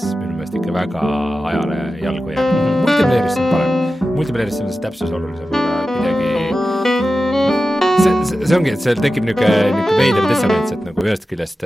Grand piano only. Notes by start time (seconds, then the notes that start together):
0.02 G2 B3
0.53 F3 G3 A3 B3 E4
1.02 D2 D3
1.52 F3 G3 A3 B3 E4
2.01 C2
2.51 E3 F#3 B3 C4 D4
3.01 G1
3.51 E3 F#3 B3 C4 D4
4.01 B1 B2
4.51 A3 B3 D4
5.01 E2
5.50 G#3 C4 D4 E4
5.98 A1
6.50 A3 B3 C4 G4
6.99 E1
7.48 A3 B3 C4 G4
7.98 D2 F#3
8.47 F#3 C4 D4 E4
8.97 A1 A2
9.46 F#3 C4 D4 E4
9.97 G2
10.45 G3 A3 B3 F#4
10.97 E2 G#3